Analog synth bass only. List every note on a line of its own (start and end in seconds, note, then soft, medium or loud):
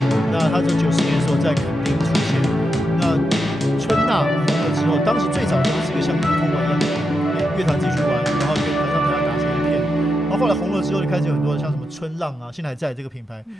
0.11 0.32 A2 loud
0.40 0.61 A1 loud
0.69 0.90 A1 medium
0.98 1.19 C#2 medium
1.28 1.48 G1 medium
1.57 1.77 A1 loud
1.86 2.06 A1 medium
2.15 2.35 A1 loud
2.44 2.65 A2 loud
2.73 2.94 A1 loud
3.02 3.23 C#2 medium
3.32 3.52 A1 medium
3.61 3.81 C#2 medium
3.90 4.10 D2 loud
4.19 4.39 D2 medium
4.48 4.68 D2 loud
4.77 4.98 D3 loud
5.06 5.27 D2 loud
5.36 5.56 F#2 medium
5.64 5.85 D2 medium
5.94 6.14 C#2 medium
6.23 6.43 D2 loud
6.52 6.72 D2 medium
6.81 7.01 D2 loud
7.10 7.31 D3 loud
7.39 7.60 D2 medium
7.68 7.89 F#2 medium
7.97 8.18 D2 medium
8.27 8.47 C#2 medium
8.56 11.65 D2 loud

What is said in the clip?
那他说九四年的时候在垦丁出现。那春娜红了之后，当时最早的时候，它是一个像乌托邦一样，乐乐团自己去玩，然后跟台上台下打成一片。然后后来红了之后，就开始有很多像什么春浪啊，现在还在这个品牌，